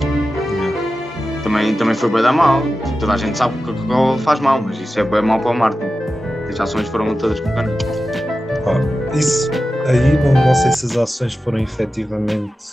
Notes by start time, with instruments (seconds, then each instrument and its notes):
Already playing: double bass section D2, harp D3 A4, cello section D4, violin section F4
0.14 harp B3
0.34 harp F4, cello section G4, viola section A4 B4, violin section A4 F5 B5
0.55 harp A4
0.76 cello section F4, viola section A4 B4, harp B4, violin section D5 F5 B5
0.97 harp A4
1.17 double bass section D2, harp D3, cello section E4
1.37 harp B3
1.51 cello section E4
1.58 cello section D4, harp E4, viola section G#4 B4, violin section E5 B5
1.79 harp G#4
1.99 viola section G#4 B4, harp B4, violin section B4 E5 B5
2.21 harp G#4
2.40 double bass section C2, harp C3, cello section E4, viola section A4 C5, violin section A4 E5 A5
2.62 cello section D4, harp E4 A4
2.83 double bass section D2, harp D3, cello section C4, viola section A#4, violin section A#4 D5 F5
3.04 cello section A#3, harp F4 A#4
3.25 double bass section E2, harp E3, cello section D4, viola section G#4 B4, violin section B4 E5
3.46 cello section B3, harp E4 G#4
3.68 double bass section A1, harp A2, cello section A3, violin section C5
3.91 harp C4
4.10 harp E4, viola section A4, violin section C5 D5 E5
4.32 harp A4, violin section C5
4.53 viola section A4, harp C5, violin section C5 E5
4.75 harp A4, violin section D5
4.96 double bass section A1, cello section A2, harp A2, french horn section E3 A4, clarinet C5
5.17 harp C4, clarinet B4
5.39 viola section A3, violin section E4 A5, harp E4
5.59 harp A4, clarinet C5
5.80 viola section A3, violin section E4 A5, harp C5, clarinet D5
6.00 harp A4, clarinet C5
6.22 double bass section E1, cello section E2, harp E2, french horn section G#4, clarinet B4
6.44 harp D4
6.53 clarinet A4
6.63 viola section D4, harp E4, violin section E4 G#5, clarinet G#4
6.85 harp G#4
7.04 viola section D4, violin section E4 G#5, clarinet A4, harp D5
7.24 harp G#4, clarinet B4
7.46 double bass section A1, cello section A2, harp A2, french horn section E3 A4, clarinet E5
7.67 harp C4, clarinet C5
7.87 viola section C4, harp E4, violin section E4 A5
8.08 harp A4, clarinet D5
8.28 viola section C4, violin section E4 A5, harp C5, clarinet E5
8.49 harp A4, clarinet D5
8.68 double bass section C2, cello section C3, harp C3, clarinet C5
8.91 harp C4
9.00 clarinet B4
9.10 viola section C4, harp E4, violin section E4 A5, clarinet A4
9.33 harp A4
9.52 viola section C4, violin section E4 A5, clarinet B4, harp C5
9.73 harp A4, clarinet C5
9.93 double bass section D2, harp D3, cello section D3, french horn section F3 A4, clarinet D5
10.14 harp B3
10.34 viola section B3, harp F4, violin section F4 A5, clarinet G5
10.55 harp A4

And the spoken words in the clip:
Yeah. Também, também foi bem dar mal. Tipo, toda a gente sabe que Coca-Cola faz mal, mas isso é bem mal para o Martin. As ações foram todas com. Pá, isso aí não, não sei se as ações foram efetivamente